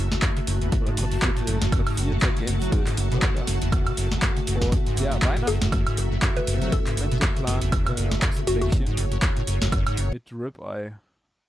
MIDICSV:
0, 0, Header, 1, 6, 480
1, 0, Start_track
1, 0, Key_signature, 3, "minor"
1, 0, Tempo, 500000
1, 695, Time_signature, 4, 2, 24, 8
1, 9730, End_track
2, 0, Start_track
2, 0, Title_t, "String machine"
2, 0, Program_c, 0, 50
2, 0, Note_on_c, 0, 57, 81
2, 0, Note_on_c, 0, 66, 77
2, 0, Note_on_c, 0, 76, 92
2, 684, Note_off_c, 0, 76, 0
2, 694, Note_on_c, 0, 81, 91
2, 4523, Note_off_c, 0, 81, 0
2, 4534, Note_on_c, 0, 76, 94
2, 8363, Note_off_c, 0, 76, 0
2, 8374, Note_on_c, 0, 73, 93
2, 9730, Note_off_c, 0, 57, 0
2, 9730, Note_off_c, 0, 66, 0
2, 9730, Note_off_c, 0, 73, 0
2, 9730, End_track
3, 0, Start_track
3, 0, Title_t, "Synth pluck"
3, 0, Program_c, 1, 84
3, 0, Note_on_c, 1, 64, 93
3, 173, Note_off_c, 1, 64, 0
3, 5255, Note_on_c, 1, 69, 97
3, 5452, Note_off_c, 1, 69, 0
3, 6111, Note_on_c, 1, 71, 91
3, 6434, Note_off_c, 1, 71, 0
3, 6455, Note_on_c, 1, 69, 91
3, 6651, Note_off_c, 1, 69, 0
3, 8134, Note_on_c, 1, 66, 90
3, 8222, Note_off_c, 1, 66, 0
3, 8270, Note_on_c, 1, 66, 79
3, 8337, Note_off_c, 1, 66, 0
3, 9730, End_track
4, 0, Start_track
4, 0, Title_t, "Acid bass"
4, 0, Program_c, 2, 38
4, 111, Note_on_c, 2, 40, 80
4, 146, Note_off_c, 2, 40, 0
4, 215, Note_on_c, 2, 42, 86
4, 290, Note_off_c, 2, 42, 0
4, 351, Note_on_c, 2, 49, 76
4, 386, Note_off_c, 2, 49, 0
4, 455, Note_on_c, 2, 42, 78
4, 567, Note_off_c, 2, 42, 0
4, 591, Note_on_c, 2, 40, 77
4, 677, Note_off_c, 2, 40, 0
4, 695, Note_on_c, 2, 42, 107
4, 740, Note_off_c, 2, 42, 0
4, 832, Note_on_c, 2, 44, 79
4, 935, Note_on_c, 2, 42, 103
4, 949, Note_off_c, 2, 44, 0
4, 1010, Note_off_c, 2, 42, 0
4, 1071, Note_on_c, 2, 42, 79
4, 1128, Note_off_c, 2, 42, 0
4, 1174, Note_on_c, 2, 40, 88
4, 1250, Note_off_c, 2, 40, 0
4, 1311, Note_on_c, 2, 45, 77
4, 1368, Note_off_c, 2, 45, 0
4, 1415, Note_on_c, 2, 42, 78
4, 1527, Note_off_c, 2, 42, 0
4, 1551, Note_on_c, 2, 42, 101
4, 1608, Note_off_c, 2, 42, 0
4, 1654, Note_on_c, 2, 42, 99
4, 1767, Note_off_c, 2, 42, 0
4, 1790, Note_on_c, 2, 44, 79
4, 1894, Note_on_c, 2, 42, 102
4, 1908, Note_off_c, 2, 44, 0
4, 2007, Note_off_c, 2, 42, 0
4, 2030, Note_on_c, 2, 42, 80
4, 2088, Note_off_c, 2, 42, 0
4, 2133, Note_on_c, 2, 42, 85
4, 2209, Note_off_c, 2, 42, 0
4, 2270, Note_on_c, 2, 49, 80
4, 2305, Note_off_c, 2, 49, 0
4, 2374, Note_on_c, 2, 42, 79
4, 2487, Note_off_c, 2, 42, 0
4, 2511, Note_on_c, 2, 54, 81
4, 2613, Note_on_c, 2, 40, 87
4, 2628, Note_off_c, 2, 54, 0
4, 2689, Note_off_c, 2, 40, 0
4, 2750, Note_on_c, 2, 44, 80
4, 2854, Note_on_c, 2, 42, 105
4, 2868, Note_off_c, 2, 44, 0
4, 2967, Note_off_c, 2, 42, 0
4, 2991, Note_on_c, 2, 47, 105
4, 3048, Note_off_c, 2, 47, 0
4, 3094, Note_on_c, 2, 42, 85
4, 3169, Note_off_c, 2, 42, 0
4, 3230, Note_on_c, 2, 49, 77
4, 3265, Note_off_c, 2, 49, 0
4, 3334, Note_on_c, 2, 42, 75
4, 3447, Note_off_c, 2, 42, 0
4, 3471, Note_on_c, 2, 40, 78
4, 3556, Note_off_c, 2, 40, 0
4, 3574, Note_on_c, 2, 40, 84
4, 3711, Note_on_c, 2, 49, 103
4, 3725, Note_off_c, 2, 40, 0
4, 3768, Note_off_c, 2, 49, 0
4, 3814, Note_on_c, 2, 42, 77
4, 3927, Note_off_c, 2, 42, 0
4, 3951, Note_on_c, 2, 40, 80
4, 3985, Note_off_c, 2, 40, 0
4, 4055, Note_on_c, 2, 42, 84
4, 4130, Note_off_c, 2, 42, 0
4, 4191, Note_on_c, 2, 49, 77
4, 4226, Note_off_c, 2, 49, 0
4, 4295, Note_on_c, 2, 42, 77
4, 4408, Note_off_c, 2, 42, 0
4, 4431, Note_on_c, 2, 40, 77
4, 4516, Note_off_c, 2, 40, 0
4, 4534, Note_on_c, 2, 42, 108
4, 4579, Note_off_c, 2, 42, 0
4, 4671, Note_on_c, 2, 44, 79
4, 4774, Note_on_c, 2, 42, 102
4, 4789, Note_off_c, 2, 44, 0
4, 4850, Note_off_c, 2, 42, 0
4, 4911, Note_on_c, 2, 42, 79
4, 4968, Note_off_c, 2, 42, 0
4, 5014, Note_on_c, 2, 40, 86
4, 5090, Note_off_c, 2, 40, 0
4, 5151, Note_on_c, 2, 45, 78
4, 5208, Note_off_c, 2, 45, 0
4, 5254, Note_on_c, 2, 42, 77
4, 5367, Note_off_c, 2, 42, 0
4, 5391, Note_on_c, 2, 42, 107
4, 5448, Note_off_c, 2, 42, 0
4, 5495, Note_on_c, 2, 42, 102
4, 5608, Note_off_c, 2, 42, 0
4, 5631, Note_on_c, 2, 44, 80
4, 5735, Note_on_c, 2, 42, 100
4, 5749, Note_off_c, 2, 44, 0
4, 5847, Note_off_c, 2, 42, 0
4, 5871, Note_on_c, 2, 42, 82
4, 5928, Note_off_c, 2, 42, 0
4, 5974, Note_on_c, 2, 42, 86
4, 6049, Note_off_c, 2, 42, 0
4, 6111, Note_on_c, 2, 49, 77
4, 6145, Note_off_c, 2, 49, 0
4, 6214, Note_on_c, 2, 42, 79
4, 6327, Note_off_c, 2, 42, 0
4, 6351, Note_on_c, 2, 54, 80
4, 6454, Note_on_c, 2, 40, 89
4, 6469, Note_off_c, 2, 54, 0
4, 6530, Note_off_c, 2, 40, 0
4, 6590, Note_on_c, 2, 44, 81
4, 6693, Note_on_c, 2, 42, 103
4, 6708, Note_off_c, 2, 44, 0
4, 6807, Note_off_c, 2, 42, 0
4, 6830, Note_on_c, 2, 47, 108
4, 6888, Note_off_c, 2, 47, 0
4, 6934, Note_on_c, 2, 42, 84
4, 7009, Note_off_c, 2, 42, 0
4, 7070, Note_on_c, 2, 49, 76
4, 7105, Note_off_c, 2, 49, 0
4, 7173, Note_on_c, 2, 42, 81
4, 7287, Note_off_c, 2, 42, 0
4, 7310, Note_on_c, 2, 40, 77
4, 7396, Note_off_c, 2, 40, 0
4, 7413, Note_on_c, 2, 40, 84
4, 7549, Note_on_c, 2, 49, 108
4, 7564, Note_off_c, 2, 40, 0
4, 7607, Note_off_c, 2, 49, 0
4, 7652, Note_on_c, 2, 42, 78
4, 7766, Note_off_c, 2, 42, 0
4, 7789, Note_on_c, 2, 40, 81
4, 7824, Note_off_c, 2, 40, 0
4, 7892, Note_on_c, 2, 42, 87
4, 7969, Note_off_c, 2, 42, 0
4, 8029, Note_on_c, 2, 49, 78
4, 8064, Note_off_c, 2, 49, 0
4, 8133, Note_on_c, 2, 42, 77
4, 8246, Note_off_c, 2, 42, 0
4, 8270, Note_on_c, 2, 40, 79
4, 8356, Note_off_c, 2, 40, 0
4, 8373, Note_on_c, 2, 42, 106
4, 8419, Note_off_c, 2, 42, 0
4, 8510, Note_on_c, 2, 44, 80
4, 8614, Note_on_c, 2, 42, 104
4, 8628, Note_off_c, 2, 44, 0
4, 8690, Note_off_c, 2, 42, 0
4, 8750, Note_on_c, 2, 42, 81
4, 8808, Note_off_c, 2, 42, 0
4, 8854, Note_on_c, 2, 40, 86
4, 8930, Note_off_c, 2, 40, 0
4, 8991, Note_on_c, 2, 45, 78
4, 9048, Note_off_c, 2, 45, 0
4, 9094, Note_on_c, 2, 42, 77
4, 9207, Note_off_c, 2, 42, 0
4, 9231, Note_on_c, 2, 42, 105
4, 9288, Note_off_c, 2, 42, 0
4, 9334, Note_on_c, 2, 42, 106
4, 9447, Note_off_c, 2, 42, 0
4, 9470, Note_on_c, 2, 44, 80
4, 9574, Note_on_c, 2, 42, 106
4, 9589, Note_off_c, 2, 44, 0
4, 9687, Note_off_c, 2, 42, 0
4, 9730, End_track
5, 0, Start_track
5, 0, Title_t, "Sub bass"
5, 0, Program_c, 3, 38
5, 0, Note_on_c, 3, 30, 88
5, 182, Note_off_c, 3, 30, 0
5, 455, Note_on_c, 3, 30, 92
5, 662, Note_off_c, 3, 30, 0
5, 934, Note_on_c, 3, 30, 101
5, 1141, Note_off_c, 3, 30, 0
5, 1414, Note_on_c, 3, 30, 84
5, 1529, Note_off_c, 3, 30, 0
5, 1551, Note_on_c, 3, 30, 97
5, 1748, Note_off_c, 3, 30, 0
5, 1894, Note_on_c, 3, 30, 87
5, 2102, Note_off_c, 3, 30, 0
5, 2373, Note_on_c, 3, 30, 94
5, 2581, Note_off_c, 3, 30, 0
5, 2855, Note_on_c, 3, 30, 101
5, 3062, Note_off_c, 3, 30, 0
5, 3334, Note_on_c, 3, 30, 84
5, 3449, Note_off_c, 3, 30, 0
5, 3471, Note_on_c, 3, 30, 96
5, 3668, Note_off_c, 3, 30, 0
5, 3814, Note_on_c, 3, 30, 89
5, 4021, Note_off_c, 3, 30, 0
5, 4294, Note_on_c, 3, 30, 89
5, 4502, Note_off_c, 3, 30, 0
5, 4775, Note_on_c, 3, 30, 98
5, 4982, Note_off_c, 3, 30, 0
5, 5254, Note_on_c, 3, 30, 80
5, 5370, Note_off_c, 3, 30, 0
5, 5390, Note_on_c, 3, 30, 94
5, 5588, Note_off_c, 3, 30, 0
5, 5733, Note_on_c, 3, 30, 86
5, 5941, Note_off_c, 3, 30, 0
5, 6214, Note_on_c, 3, 30, 91
5, 6421, Note_off_c, 3, 30, 0
5, 6693, Note_on_c, 3, 30, 98
5, 6901, Note_off_c, 3, 30, 0
5, 7174, Note_on_c, 3, 30, 82
5, 7289, Note_off_c, 3, 30, 0
5, 7311, Note_on_c, 3, 30, 96
5, 7508, Note_off_c, 3, 30, 0
5, 7654, Note_on_c, 3, 30, 84
5, 7861, Note_off_c, 3, 30, 0
5, 8134, Note_on_c, 3, 30, 91
5, 8341, Note_off_c, 3, 30, 0
5, 8614, Note_on_c, 3, 30, 99
5, 8822, Note_off_c, 3, 30, 0
5, 9094, Note_on_c, 3, 30, 83
5, 9209, Note_off_c, 3, 30, 0
5, 9231, Note_on_c, 3, 30, 97
5, 9428, Note_off_c, 3, 30, 0
5, 9574, Note_on_c, 3, 30, 89
5, 9730, Note_off_c, 3, 30, 0
5, 9730, End_track
6, 0, Start_track
6, 0, Title_t, "Drums"
6, 111, Note_on_c, 9, 38, 60
6, 207, Note_off_c, 9, 38, 0
6, 212, Note_on_c, 9, 39, 127
6, 214, Note_on_c, 9, 36, 121
6, 214, Note_on_c, 9, 42, 84
6, 308, Note_off_c, 9, 39, 0
6, 310, Note_off_c, 9, 36, 0
6, 310, Note_off_c, 9, 42, 0
6, 351, Note_on_c, 9, 42, 38
6, 447, Note_off_c, 9, 42, 0
6, 454, Note_on_c, 9, 46, 112
6, 550, Note_off_c, 9, 46, 0
6, 591, Note_on_c, 9, 42, 39
6, 687, Note_off_c, 9, 42, 0
6, 693, Note_on_c, 9, 42, 80
6, 694, Note_on_c, 9, 36, 127
6, 789, Note_off_c, 9, 42, 0
6, 790, Note_off_c, 9, 36, 0
6, 831, Note_on_c, 9, 42, 36
6, 927, Note_off_c, 9, 42, 0
6, 934, Note_on_c, 9, 46, 113
6, 1030, Note_off_c, 9, 46, 0
6, 1070, Note_on_c, 9, 42, 37
6, 1166, Note_off_c, 9, 42, 0
6, 1172, Note_on_c, 9, 39, 125
6, 1174, Note_on_c, 9, 36, 127
6, 1174, Note_on_c, 9, 42, 78
6, 1268, Note_off_c, 9, 39, 0
6, 1270, Note_off_c, 9, 36, 0
6, 1270, Note_off_c, 9, 42, 0
6, 1311, Note_on_c, 9, 42, 37
6, 1407, Note_off_c, 9, 42, 0
6, 1414, Note_on_c, 9, 46, 116
6, 1510, Note_off_c, 9, 46, 0
6, 1551, Note_on_c, 9, 38, 80
6, 1551, Note_on_c, 9, 42, 52
6, 1647, Note_off_c, 9, 38, 0
6, 1647, Note_off_c, 9, 42, 0
6, 1654, Note_on_c, 9, 36, 125
6, 1655, Note_on_c, 9, 42, 79
6, 1655, Note_on_c, 9, 76, 60
6, 1750, Note_off_c, 9, 36, 0
6, 1751, Note_off_c, 9, 42, 0
6, 1751, Note_off_c, 9, 76, 0
6, 1792, Note_on_c, 9, 42, 54
6, 1792, Note_on_c, 9, 76, 64
6, 1888, Note_off_c, 9, 42, 0
6, 1888, Note_off_c, 9, 76, 0
6, 1895, Note_on_c, 9, 46, 110
6, 1991, Note_off_c, 9, 46, 0
6, 2133, Note_on_c, 9, 39, 127
6, 2134, Note_on_c, 9, 36, 124
6, 2135, Note_on_c, 9, 42, 84
6, 2229, Note_off_c, 9, 39, 0
6, 2230, Note_off_c, 9, 36, 0
6, 2231, Note_off_c, 9, 42, 0
6, 2271, Note_on_c, 9, 42, 38
6, 2367, Note_off_c, 9, 42, 0
6, 2375, Note_on_c, 9, 46, 114
6, 2471, Note_off_c, 9, 46, 0
6, 2511, Note_on_c, 9, 42, 38
6, 2607, Note_off_c, 9, 42, 0
6, 2614, Note_on_c, 9, 36, 126
6, 2614, Note_on_c, 9, 42, 76
6, 2710, Note_off_c, 9, 36, 0
6, 2710, Note_off_c, 9, 42, 0
6, 2750, Note_on_c, 9, 39, 37
6, 2751, Note_on_c, 9, 46, 66
6, 2846, Note_off_c, 9, 39, 0
6, 2847, Note_off_c, 9, 46, 0
6, 2855, Note_on_c, 9, 46, 110
6, 2951, Note_off_c, 9, 46, 0
6, 2992, Note_on_c, 9, 42, 36
6, 3088, Note_off_c, 9, 42, 0
6, 3093, Note_on_c, 9, 39, 119
6, 3094, Note_on_c, 9, 36, 127
6, 3095, Note_on_c, 9, 42, 75
6, 3189, Note_off_c, 9, 39, 0
6, 3190, Note_off_c, 9, 36, 0
6, 3191, Note_off_c, 9, 42, 0
6, 3232, Note_on_c, 9, 42, 35
6, 3328, Note_off_c, 9, 42, 0
6, 3335, Note_on_c, 9, 38, 37
6, 3335, Note_on_c, 9, 46, 111
6, 3431, Note_off_c, 9, 38, 0
6, 3431, Note_off_c, 9, 46, 0
6, 3472, Note_on_c, 9, 42, 51
6, 3568, Note_off_c, 9, 42, 0
6, 3574, Note_on_c, 9, 36, 126
6, 3575, Note_on_c, 9, 42, 78
6, 3575, Note_on_c, 9, 76, 61
6, 3670, Note_off_c, 9, 36, 0
6, 3671, Note_off_c, 9, 42, 0
6, 3671, Note_off_c, 9, 76, 0
6, 3711, Note_on_c, 9, 42, 51
6, 3711, Note_on_c, 9, 76, 66
6, 3807, Note_off_c, 9, 42, 0
6, 3807, Note_off_c, 9, 76, 0
6, 3814, Note_on_c, 9, 46, 110
6, 3910, Note_off_c, 9, 46, 0
6, 3951, Note_on_c, 9, 38, 63
6, 4047, Note_off_c, 9, 38, 0
6, 4053, Note_on_c, 9, 39, 120
6, 4054, Note_on_c, 9, 36, 124
6, 4054, Note_on_c, 9, 42, 81
6, 4149, Note_off_c, 9, 39, 0
6, 4150, Note_off_c, 9, 36, 0
6, 4150, Note_off_c, 9, 42, 0
6, 4191, Note_on_c, 9, 42, 37
6, 4287, Note_off_c, 9, 42, 0
6, 4294, Note_on_c, 9, 46, 109
6, 4390, Note_off_c, 9, 46, 0
6, 4431, Note_on_c, 9, 36, 61
6, 4431, Note_on_c, 9, 38, 66
6, 4431, Note_on_c, 9, 42, 36
6, 4527, Note_off_c, 9, 36, 0
6, 4527, Note_off_c, 9, 38, 0
6, 4527, Note_off_c, 9, 42, 0
6, 4533, Note_on_c, 9, 42, 76
6, 4534, Note_on_c, 9, 36, 125
6, 4629, Note_off_c, 9, 42, 0
6, 4630, Note_off_c, 9, 36, 0
6, 4670, Note_on_c, 9, 42, 35
6, 4766, Note_off_c, 9, 42, 0
6, 4774, Note_on_c, 9, 46, 110
6, 4870, Note_off_c, 9, 46, 0
6, 4910, Note_on_c, 9, 42, 37
6, 5006, Note_off_c, 9, 42, 0
6, 5013, Note_on_c, 9, 39, 117
6, 5014, Note_on_c, 9, 36, 124
6, 5014, Note_on_c, 9, 42, 76
6, 5109, Note_off_c, 9, 39, 0
6, 5110, Note_off_c, 9, 36, 0
6, 5110, Note_off_c, 9, 42, 0
6, 5151, Note_on_c, 9, 42, 36
6, 5247, Note_off_c, 9, 42, 0
6, 5254, Note_on_c, 9, 46, 109
6, 5350, Note_off_c, 9, 46, 0
6, 5391, Note_on_c, 9, 38, 89
6, 5391, Note_on_c, 9, 42, 51
6, 5487, Note_off_c, 9, 38, 0
6, 5487, Note_off_c, 9, 42, 0
6, 5494, Note_on_c, 9, 36, 119
6, 5494, Note_on_c, 9, 42, 76
6, 5494, Note_on_c, 9, 76, 61
6, 5590, Note_off_c, 9, 36, 0
6, 5590, Note_off_c, 9, 42, 0
6, 5590, Note_off_c, 9, 76, 0
6, 5631, Note_on_c, 9, 42, 52
6, 5631, Note_on_c, 9, 76, 67
6, 5727, Note_off_c, 9, 42, 0
6, 5727, Note_off_c, 9, 76, 0
6, 5735, Note_on_c, 9, 46, 107
6, 5831, Note_off_c, 9, 46, 0
6, 5973, Note_on_c, 9, 39, 122
6, 5974, Note_on_c, 9, 36, 117
6, 5974, Note_on_c, 9, 42, 81
6, 6069, Note_off_c, 9, 39, 0
6, 6070, Note_off_c, 9, 36, 0
6, 6070, Note_off_c, 9, 42, 0
6, 6111, Note_on_c, 9, 42, 36
6, 6207, Note_off_c, 9, 42, 0
6, 6214, Note_on_c, 9, 46, 109
6, 6310, Note_off_c, 9, 46, 0
6, 6351, Note_on_c, 9, 42, 36
6, 6447, Note_off_c, 9, 42, 0
6, 6454, Note_on_c, 9, 36, 116
6, 6454, Note_on_c, 9, 42, 81
6, 6550, Note_off_c, 9, 36, 0
6, 6550, Note_off_c, 9, 42, 0
6, 6590, Note_on_c, 9, 39, 36
6, 6591, Note_on_c, 9, 46, 59
6, 6686, Note_off_c, 9, 39, 0
6, 6687, Note_off_c, 9, 46, 0
6, 6694, Note_on_c, 9, 46, 105
6, 6790, Note_off_c, 9, 46, 0
6, 6831, Note_on_c, 9, 42, 38
6, 6927, Note_off_c, 9, 42, 0
6, 6932, Note_on_c, 9, 39, 117
6, 6934, Note_on_c, 9, 36, 118
6, 6934, Note_on_c, 9, 42, 82
6, 7028, Note_off_c, 9, 39, 0
6, 7030, Note_off_c, 9, 36, 0
6, 7030, Note_off_c, 9, 42, 0
6, 7070, Note_on_c, 9, 42, 38
6, 7166, Note_off_c, 9, 42, 0
6, 7174, Note_on_c, 9, 38, 40
6, 7174, Note_on_c, 9, 46, 109
6, 7270, Note_off_c, 9, 38, 0
6, 7270, Note_off_c, 9, 46, 0
6, 7310, Note_on_c, 9, 42, 52
6, 7406, Note_off_c, 9, 42, 0
6, 7414, Note_on_c, 9, 36, 115
6, 7414, Note_on_c, 9, 42, 80
6, 7414, Note_on_c, 9, 76, 65
6, 7510, Note_off_c, 9, 36, 0
6, 7510, Note_off_c, 9, 42, 0
6, 7510, Note_off_c, 9, 76, 0
6, 7550, Note_on_c, 9, 42, 54
6, 7550, Note_on_c, 9, 76, 71
6, 7646, Note_off_c, 9, 42, 0
6, 7646, Note_off_c, 9, 76, 0
6, 7653, Note_on_c, 9, 46, 101
6, 7749, Note_off_c, 9, 46, 0
6, 7790, Note_on_c, 9, 38, 65
6, 7886, Note_off_c, 9, 38, 0
6, 7892, Note_on_c, 9, 39, 121
6, 7894, Note_on_c, 9, 36, 115
6, 7894, Note_on_c, 9, 42, 86
6, 7988, Note_off_c, 9, 39, 0
6, 7990, Note_off_c, 9, 36, 0
6, 7990, Note_off_c, 9, 42, 0
6, 8030, Note_on_c, 9, 42, 38
6, 8126, Note_off_c, 9, 42, 0
6, 8134, Note_on_c, 9, 46, 109
6, 8230, Note_off_c, 9, 46, 0
6, 8271, Note_on_c, 9, 42, 38
6, 8367, Note_off_c, 9, 42, 0
6, 8374, Note_on_c, 9, 36, 113
6, 8374, Note_on_c, 9, 42, 85
6, 8470, Note_off_c, 9, 36, 0
6, 8470, Note_off_c, 9, 42, 0
6, 8510, Note_on_c, 9, 42, 38
6, 8606, Note_off_c, 9, 42, 0
6, 8614, Note_on_c, 9, 46, 103
6, 8710, Note_off_c, 9, 46, 0
6, 8751, Note_on_c, 9, 42, 40
6, 8847, Note_off_c, 9, 42, 0
6, 8853, Note_on_c, 9, 39, 118
6, 8854, Note_on_c, 9, 36, 120
6, 8855, Note_on_c, 9, 42, 82
6, 8949, Note_off_c, 9, 39, 0
6, 8950, Note_off_c, 9, 36, 0
6, 8951, Note_off_c, 9, 42, 0
6, 8991, Note_on_c, 9, 42, 38
6, 9087, Note_off_c, 9, 42, 0
6, 9095, Note_on_c, 9, 46, 104
6, 9191, Note_off_c, 9, 46, 0
6, 9231, Note_on_c, 9, 38, 90
6, 9231, Note_on_c, 9, 42, 57
6, 9327, Note_off_c, 9, 38, 0
6, 9327, Note_off_c, 9, 42, 0
6, 9334, Note_on_c, 9, 36, 117
6, 9335, Note_on_c, 9, 42, 83
6, 9335, Note_on_c, 9, 76, 67
6, 9430, Note_off_c, 9, 36, 0
6, 9431, Note_off_c, 9, 42, 0
6, 9431, Note_off_c, 9, 76, 0
6, 9471, Note_on_c, 9, 42, 56
6, 9471, Note_on_c, 9, 76, 72
6, 9567, Note_off_c, 9, 42, 0
6, 9567, Note_off_c, 9, 76, 0
6, 9574, Note_on_c, 9, 46, 102
6, 9670, Note_off_c, 9, 46, 0
6, 9730, End_track
0, 0, End_of_file